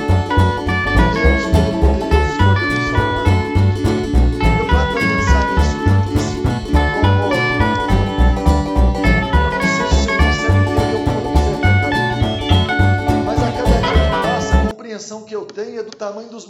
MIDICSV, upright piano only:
0, 0, Header, 1, 2, 480
1, 0, Start_track
1, 0, Key_signature, 2, "major"
1, 0, Tempo, 288739
1, 1593, Time_signature, 4, 2, 24, 8
1, 24456, End_track
2, 0, Start_track
2, 0, Title_t, "Upright piano"
2, 0, Program_c, 0, 0
2, 155, Note_on_c, 0, 74, 87
2, 162, Note_on_c, 0, 81, 97
2, 164, Note_on_c, 0, 78, 84
2, 335, Note_off_c, 0, 74, 0
2, 339, Note_off_c, 0, 81, 0
2, 340, Note_off_c, 0, 78, 0
2, 473, Note_on_c, 0, 74, 73
2, 478, Note_on_c, 0, 78, 65
2, 484, Note_on_c, 0, 81, 86
2, 569, Note_off_c, 0, 74, 0
2, 571, Note_off_c, 0, 78, 0
2, 574, Note_off_c, 0, 81, 0
2, 653, Note_on_c, 0, 74, 87
2, 656, Note_on_c, 0, 78, 82
2, 661, Note_on_c, 0, 81, 103
2, 825, Note_off_c, 0, 74, 0
2, 827, Note_off_c, 0, 78, 0
2, 829, Note_off_c, 0, 81, 0
2, 942, Note_on_c, 0, 74, 73
2, 952, Note_on_c, 0, 78, 68
2, 953, Note_on_c, 0, 81, 84
2, 1044, Note_off_c, 0, 74, 0
2, 1049, Note_off_c, 0, 78, 0
2, 1049, Note_off_c, 0, 81, 0
2, 1109, Note_on_c, 0, 74, 79
2, 1116, Note_on_c, 0, 78, 72
2, 1121, Note_on_c, 0, 81, 82
2, 1294, Note_off_c, 0, 74, 0
2, 1297, Note_off_c, 0, 78, 0
2, 1300, Note_off_c, 0, 81, 0
2, 1418, Note_on_c, 0, 74, 75
2, 1431, Note_on_c, 0, 78, 69
2, 1431, Note_on_c, 0, 81, 88
2, 1523, Note_off_c, 0, 74, 0
2, 1529, Note_off_c, 0, 78, 0
2, 1529, Note_off_c, 0, 81, 0
2, 1599, Note_on_c, 0, 73, 105
2, 1606, Note_on_c, 0, 76, 87
2, 1617, Note_on_c, 0, 81, 106
2, 1780, Note_off_c, 0, 73, 0
2, 1783, Note_off_c, 0, 76, 0
2, 1788, Note_off_c, 0, 81, 0
2, 1913, Note_on_c, 0, 76, 70
2, 1923, Note_on_c, 0, 81, 85
2, 2011, Note_off_c, 0, 76, 0
2, 2016, Note_off_c, 0, 81, 0
2, 2078, Note_on_c, 0, 73, 74
2, 2081, Note_on_c, 0, 76, 69
2, 2090, Note_on_c, 0, 81, 80
2, 2260, Note_off_c, 0, 73, 0
2, 2261, Note_off_c, 0, 76, 0
2, 2266, Note_off_c, 0, 81, 0
2, 2386, Note_on_c, 0, 73, 76
2, 2390, Note_on_c, 0, 76, 68
2, 2401, Note_on_c, 0, 81, 78
2, 2488, Note_off_c, 0, 73, 0
2, 2490, Note_off_c, 0, 76, 0
2, 2495, Note_off_c, 0, 81, 0
2, 2558, Note_on_c, 0, 73, 104
2, 2563, Note_on_c, 0, 76, 99
2, 2569, Note_on_c, 0, 81, 117
2, 2740, Note_off_c, 0, 73, 0
2, 2743, Note_off_c, 0, 76, 0
2, 2746, Note_off_c, 0, 81, 0
2, 2876, Note_on_c, 0, 73, 86
2, 2883, Note_on_c, 0, 76, 81
2, 2887, Note_on_c, 0, 81, 97
2, 2974, Note_off_c, 0, 73, 0
2, 2977, Note_off_c, 0, 76, 0
2, 2979, Note_off_c, 0, 81, 0
2, 3046, Note_on_c, 0, 73, 91
2, 3050, Note_on_c, 0, 76, 86
2, 3051, Note_on_c, 0, 81, 102
2, 3225, Note_off_c, 0, 73, 0
2, 3227, Note_off_c, 0, 76, 0
2, 3227, Note_off_c, 0, 81, 0
2, 3344, Note_on_c, 0, 73, 87
2, 3348, Note_on_c, 0, 76, 83
2, 3349, Note_on_c, 0, 81, 102
2, 3448, Note_off_c, 0, 73, 0
2, 3450, Note_off_c, 0, 76, 0
2, 3450, Note_off_c, 0, 81, 0
2, 11213, Note_on_c, 0, 78, 87
2, 11215, Note_on_c, 0, 74, 100
2, 11216, Note_on_c, 0, 81, 107
2, 11391, Note_off_c, 0, 78, 0
2, 11392, Note_off_c, 0, 74, 0
2, 11393, Note_off_c, 0, 81, 0
2, 11509, Note_on_c, 0, 74, 68
2, 11512, Note_on_c, 0, 78, 62
2, 11522, Note_on_c, 0, 83, 78
2, 11613, Note_off_c, 0, 74, 0
2, 11614, Note_off_c, 0, 78, 0
2, 11619, Note_off_c, 0, 83, 0
2, 11696, Note_on_c, 0, 81, 84
2, 11872, Note_off_c, 0, 81, 0
2, 11992, Note_on_c, 0, 78, 70
2, 11996, Note_on_c, 0, 74, 75
2, 12002, Note_on_c, 0, 81, 85
2, 12094, Note_off_c, 0, 78, 0
2, 12096, Note_off_c, 0, 74, 0
2, 12099, Note_off_c, 0, 81, 0
2, 12167, Note_on_c, 0, 74, 92
2, 12170, Note_on_c, 0, 78, 80
2, 12171, Note_on_c, 0, 81, 99
2, 12347, Note_off_c, 0, 74, 0
2, 12349, Note_off_c, 0, 78, 0
2, 12349, Note_off_c, 0, 81, 0
2, 12458, Note_on_c, 0, 74, 71
2, 12465, Note_on_c, 0, 78, 65
2, 12471, Note_on_c, 0, 81, 79
2, 12567, Note_off_c, 0, 74, 0
2, 12570, Note_off_c, 0, 78, 0
2, 12573, Note_off_c, 0, 81, 0
2, 12630, Note_on_c, 0, 74, 78
2, 12637, Note_on_c, 0, 81, 86
2, 12643, Note_on_c, 0, 78, 72
2, 12818, Note_off_c, 0, 74, 0
2, 12822, Note_off_c, 0, 81, 0
2, 12825, Note_off_c, 0, 78, 0
2, 12918, Note_on_c, 0, 74, 73
2, 12926, Note_on_c, 0, 78, 64
2, 12934, Note_on_c, 0, 81, 80
2, 13036, Note_off_c, 0, 74, 0
2, 13040, Note_off_c, 0, 78, 0
2, 13044, Note_off_c, 0, 81, 0
2, 13100, Note_on_c, 0, 74, 97
2, 13101, Note_on_c, 0, 79, 87
2, 13107, Note_on_c, 0, 83, 114
2, 13293, Note_off_c, 0, 74, 0
2, 13293, Note_off_c, 0, 79, 0
2, 13296, Note_off_c, 0, 83, 0
2, 13407, Note_on_c, 0, 74, 73
2, 13423, Note_on_c, 0, 79, 69
2, 13423, Note_on_c, 0, 83, 78
2, 13520, Note_off_c, 0, 74, 0
2, 13528, Note_off_c, 0, 79, 0
2, 13528, Note_off_c, 0, 83, 0
2, 13587, Note_on_c, 0, 74, 78
2, 13589, Note_on_c, 0, 79, 67
2, 13593, Note_on_c, 0, 83, 83
2, 13776, Note_off_c, 0, 74, 0
2, 13777, Note_off_c, 0, 79, 0
2, 13779, Note_off_c, 0, 83, 0
2, 13897, Note_on_c, 0, 74, 82
2, 13907, Note_on_c, 0, 79, 81
2, 13908, Note_on_c, 0, 83, 96
2, 14005, Note_off_c, 0, 74, 0
2, 14010, Note_off_c, 0, 79, 0
2, 14010, Note_off_c, 0, 83, 0
2, 14053, Note_on_c, 0, 74, 110
2, 14060, Note_on_c, 0, 79, 93
2, 14064, Note_on_c, 0, 83, 119
2, 14248, Note_off_c, 0, 74, 0
2, 14252, Note_off_c, 0, 79, 0
2, 14254, Note_off_c, 0, 83, 0
2, 14390, Note_on_c, 0, 74, 90
2, 14394, Note_on_c, 0, 79, 81
2, 14396, Note_on_c, 0, 83, 95
2, 14491, Note_off_c, 0, 74, 0
2, 14493, Note_off_c, 0, 79, 0
2, 14494, Note_off_c, 0, 83, 0
2, 14550, Note_on_c, 0, 74, 96
2, 14550, Note_on_c, 0, 79, 81
2, 14566, Note_on_c, 0, 83, 102
2, 14736, Note_off_c, 0, 79, 0
2, 14737, Note_off_c, 0, 74, 0
2, 14744, Note_off_c, 0, 83, 0
2, 14871, Note_on_c, 0, 74, 84
2, 14872, Note_on_c, 0, 83, 95
2, 14873, Note_on_c, 0, 79, 86
2, 14971, Note_off_c, 0, 74, 0
2, 14971, Note_off_c, 0, 83, 0
2, 14972, Note_off_c, 0, 79, 0
2, 15034, Note_on_c, 0, 73, 101
2, 15036, Note_on_c, 0, 76, 88
2, 15043, Note_on_c, 0, 81, 115
2, 15218, Note_off_c, 0, 73, 0
2, 15219, Note_off_c, 0, 76, 0
2, 15222, Note_off_c, 0, 81, 0
2, 15327, Note_on_c, 0, 73, 73
2, 15331, Note_on_c, 0, 81, 81
2, 15438, Note_off_c, 0, 73, 0
2, 15440, Note_off_c, 0, 81, 0
2, 15509, Note_on_c, 0, 73, 68
2, 15512, Note_on_c, 0, 76, 67
2, 15517, Note_on_c, 0, 81, 84
2, 15695, Note_off_c, 0, 73, 0
2, 15696, Note_off_c, 0, 76, 0
2, 15699, Note_off_c, 0, 81, 0
2, 15820, Note_on_c, 0, 76, 69
2, 15821, Note_on_c, 0, 73, 76
2, 15825, Note_on_c, 0, 81, 77
2, 15924, Note_off_c, 0, 76, 0
2, 15925, Note_off_c, 0, 73, 0
2, 15927, Note_off_c, 0, 81, 0
2, 16001, Note_on_c, 0, 73, 92
2, 16008, Note_on_c, 0, 76, 86
2, 16008, Note_on_c, 0, 81, 100
2, 16180, Note_off_c, 0, 73, 0
2, 16184, Note_off_c, 0, 76, 0
2, 16184, Note_off_c, 0, 81, 0
2, 16282, Note_on_c, 0, 73, 77
2, 16296, Note_on_c, 0, 81, 83
2, 16297, Note_on_c, 0, 76, 69
2, 16395, Note_off_c, 0, 73, 0
2, 16402, Note_off_c, 0, 76, 0
2, 16402, Note_off_c, 0, 81, 0
2, 16467, Note_on_c, 0, 73, 75
2, 16476, Note_on_c, 0, 76, 67
2, 16480, Note_on_c, 0, 81, 87
2, 16653, Note_off_c, 0, 73, 0
2, 16657, Note_off_c, 0, 76, 0
2, 16659, Note_off_c, 0, 81, 0
2, 16766, Note_on_c, 0, 73, 71
2, 16771, Note_on_c, 0, 76, 70
2, 16779, Note_on_c, 0, 81, 78
2, 16876, Note_off_c, 0, 73, 0
2, 16879, Note_off_c, 0, 76, 0
2, 16883, Note_off_c, 0, 81, 0
2, 16941, Note_on_c, 0, 74, 93
2, 16946, Note_on_c, 0, 78, 92
2, 16954, Note_on_c, 0, 81, 102
2, 17130, Note_off_c, 0, 74, 0
2, 17132, Note_off_c, 0, 78, 0
2, 17136, Note_off_c, 0, 81, 0
2, 17260, Note_on_c, 0, 74, 73
2, 17260, Note_on_c, 0, 78, 66
2, 17260, Note_on_c, 0, 81, 78
2, 17363, Note_off_c, 0, 74, 0
2, 17363, Note_off_c, 0, 78, 0
2, 17363, Note_off_c, 0, 81, 0
2, 17423, Note_on_c, 0, 74, 72
2, 17431, Note_on_c, 0, 78, 66
2, 17437, Note_on_c, 0, 81, 81
2, 17610, Note_off_c, 0, 74, 0
2, 17614, Note_off_c, 0, 78, 0
2, 17617, Note_off_c, 0, 81, 0
2, 17721, Note_on_c, 0, 74, 85
2, 17724, Note_on_c, 0, 81, 97
2, 17731, Note_on_c, 0, 78, 75
2, 17833, Note_off_c, 0, 74, 0
2, 17835, Note_off_c, 0, 81, 0
2, 17838, Note_off_c, 0, 78, 0
2, 17893, Note_on_c, 0, 74, 113
2, 17897, Note_on_c, 0, 78, 99
2, 17904, Note_on_c, 0, 81, 119
2, 18085, Note_off_c, 0, 74, 0
2, 18087, Note_off_c, 0, 78, 0
2, 18090, Note_off_c, 0, 81, 0
2, 18200, Note_on_c, 0, 74, 88
2, 18201, Note_on_c, 0, 78, 78
2, 18205, Note_on_c, 0, 81, 94
2, 18312, Note_off_c, 0, 74, 0
2, 18313, Note_off_c, 0, 78, 0
2, 18315, Note_off_c, 0, 81, 0
2, 18371, Note_on_c, 0, 74, 94
2, 18384, Note_on_c, 0, 78, 85
2, 18394, Note_on_c, 0, 81, 99
2, 18563, Note_off_c, 0, 74, 0
2, 18570, Note_off_c, 0, 78, 0
2, 18575, Note_off_c, 0, 81, 0
2, 18689, Note_on_c, 0, 74, 85
2, 18698, Note_on_c, 0, 78, 75
2, 18710, Note_on_c, 0, 81, 99
2, 18797, Note_off_c, 0, 74, 0
2, 18801, Note_off_c, 0, 78, 0
2, 18807, Note_off_c, 0, 81, 0
2, 18855, Note_on_c, 0, 74, 110
2, 18863, Note_on_c, 0, 78, 104
2, 18874, Note_on_c, 0, 81, 124
2, 19045, Note_off_c, 0, 74, 0
2, 19049, Note_off_c, 0, 78, 0
2, 19055, Note_off_c, 0, 81, 0
2, 19170, Note_on_c, 0, 74, 78
2, 19177, Note_on_c, 0, 78, 73
2, 19193, Note_on_c, 0, 81, 87
2, 19277, Note_off_c, 0, 74, 0
2, 19280, Note_off_c, 0, 78, 0
2, 19288, Note_off_c, 0, 81, 0
2, 19361, Note_on_c, 0, 78, 68
2, 19369, Note_on_c, 0, 81, 76
2, 19538, Note_off_c, 0, 78, 0
2, 19542, Note_off_c, 0, 81, 0
2, 19658, Note_on_c, 0, 74, 70
2, 19663, Note_on_c, 0, 78, 62
2, 19677, Note_on_c, 0, 81, 78
2, 19760, Note_off_c, 0, 74, 0
2, 19763, Note_off_c, 0, 78, 0
2, 19770, Note_off_c, 0, 81, 0
2, 19834, Note_on_c, 0, 74, 94
2, 19845, Note_on_c, 0, 78, 84
2, 19851, Note_on_c, 0, 81, 104
2, 20014, Note_off_c, 0, 74, 0
2, 20020, Note_off_c, 0, 78, 0
2, 20023, Note_off_c, 0, 81, 0
2, 20143, Note_on_c, 0, 78, 67
2, 20146, Note_on_c, 0, 74, 78
2, 20157, Note_on_c, 0, 81, 82
2, 20243, Note_off_c, 0, 78, 0
2, 20244, Note_off_c, 0, 74, 0
2, 20250, Note_off_c, 0, 81, 0
2, 20299, Note_on_c, 0, 74, 77
2, 20306, Note_on_c, 0, 78, 73
2, 20313, Note_on_c, 0, 81, 82
2, 20487, Note_off_c, 0, 74, 0
2, 20490, Note_off_c, 0, 78, 0
2, 20494, Note_off_c, 0, 81, 0
2, 20624, Note_on_c, 0, 74, 76
2, 20631, Note_on_c, 0, 81, 81
2, 20635, Note_on_c, 0, 78, 70
2, 20723, Note_off_c, 0, 74, 0
2, 20727, Note_off_c, 0, 81, 0
2, 20729, Note_off_c, 0, 78, 0
2, 20787, Note_on_c, 0, 78, 93
2, 20788, Note_on_c, 0, 74, 90
2, 20802, Note_on_c, 0, 81, 114
2, 20971, Note_off_c, 0, 74, 0
2, 20971, Note_off_c, 0, 78, 0
2, 20978, Note_off_c, 0, 81, 0
2, 21097, Note_on_c, 0, 74, 71
2, 21107, Note_on_c, 0, 78, 66
2, 21108, Note_on_c, 0, 81, 75
2, 21200, Note_off_c, 0, 74, 0
2, 21204, Note_off_c, 0, 78, 0
2, 21205, Note_off_c, 0, 81, 0
2, 21266, Note_on_c, 0, 74, 78
2, 21270, Note_on_c, 0, 81, 84
2, 21450, Note_off_c, 0, 74, 0
2, 21452, Note_off_c, 0, 81, 0
2, 21577, Note_on_c, 0, 78, 68
2, 21578, Note_on_c, 0, 74, 74
2, 21586, Note_on_c, 0, 81, 77
2, 21680, Note_off_c, 0, 74, 0
2, 21680, Note_off_c, 0, 78, 0
2, 21684, Note_off_c, 0, 81, 0
2, 21721, Note_on_c, 0, 74, 107
2, 21722, Note_on_c, 0, 78, 102
2, 21731, Note_on_c, 0, 81, 119
2, 21917, Note_off_c, 0, 74, 0
2, 21918, Note_off_c, 0, 78, 0
2, 21923, Note_off_c, 0, 81, 0
2, 22034, Note_on_c, 0, 74, 83
2, 22043, Note_on_c, 0, 78, 81
2, 22044, Note_on_c, 0, 81, 100
2, 22148, Note_off_c, 0, 74, 0
2, 22152, Note_off_c, 0, 78, 0
2, 22153, Note_off_c, 0, 81, 0
2, 22201, Note_on_c, 0, 74, 91
2, 22210, Note_on_c, 0, 78, 89
2, 22220, Note_on_c, 0, 81, 106
2, 22398, Note_off_c, 0, 74, 0
2, 22402, Note_off_c, 0, 78, 0
2, 22407, Note_off_c, 0, 81, 0
2, 22513, Note_on_c, 0, 74, 84
2, 22522, Note_on_c, 0, 81, 97
2, 22523, Note_on_c, 0, 78, 78
2, 22627, Note_off_c, 0, 74, 0
2, 22632, Note_off_c, 0, 78, 0
2, 22632, Note_off_c, 0, 81, 0
2, 22683, Note_on_c, 0, 73, 116
2, 22687, Note_on_c, 0, 76, 100
2, 22689, Note_on_c, 0, 81, 119
2, 22878, Note_off_c, 0, 73, 0
2, 22880, Note_off_c, 0, 76, 0
2, 22881, Note_off_c, 0, 81, 0
2, 23000, Note_on_c, 0, 76, 67
2, 23001, Note_on_c, 0, 73, 71
2, 23005, Note_on_c, 0, 81, 78
2, 23111, Note_off_c, 0, 73, 0
2, 23111, Note_off_c, 0, 76, 0
2, 23114, Note_off_c, 0, 81, 0
2, 23470, Note_on_c, 0, 73, 75
2, 23473, Note_on_c, 0, 76, 71
2, 23479, Note_on_c, 0, 81, 80
2, 23586, Note_off_c, 0, 73, 0
2, 23587, Note_off_c, 0, 76, 0
2, 23591, Note_off_c, 0, 81, 0
2, 23640, Note_on_c, 0, 73, 95
2, 23646, Note_on_c, 0, 76, 90
2, 23646, Note_on_c, 0, 81, 102
2, 23837, Note_off_c, 0, 73, 0
2, 23840, Note_off_c, 0, 76, 0
2, 23840, Note_off_c, 0, 81, 0
2, 23950, Note_on_c, 0, 76, 72
2, 23951, Note_on_c, 0, 73, 74
2, 23963, Note_on_c, 0, 81, 86
2, 24066, Note_off_c, 0, 73, 0
2, 24066, Note_off_c, 0, 76, 0
2, 24073, Note_off_c, 0, 81, 0
2, 24133, Note_on_c, 0, 73, 77
2, 24139, Note_on_c, 0, 81, 85
2, 24141, Note_on_c, 0, 76, 68
2, 24323, Note_off_c, 0, 73, 0
2, 24326, Note_off_c, 0, 81, 0
2, 24327, Note_off_c, 0, 76, 0
2, 24456, End_track
0, 0, End_of_file